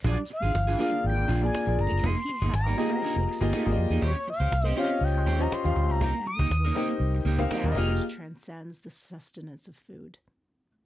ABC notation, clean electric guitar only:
X:1
M:4/4
L:1/16
Q:"Swing 16ths" 1/4=121
K:Fm
V:1 name="Clean electric guitar"
[=DFA] z2 [DFA] z [DFA] [DFA] z3 [DFA] z4 z | [B,EA] z2 [B,EA] z [B,EB] [B,EA] z [B,EA] z2 [B,EA] [B,EA] z2 [B,EA] | [DGc] z2 [DGc] z [DGc] [DGc] z3 [DGc] z4 z | [B,EG] z2 [B,EG] z [B,EB] [B,EG] z3 [B,EG] z [B,EG] z [B,EA] z |
z16 |]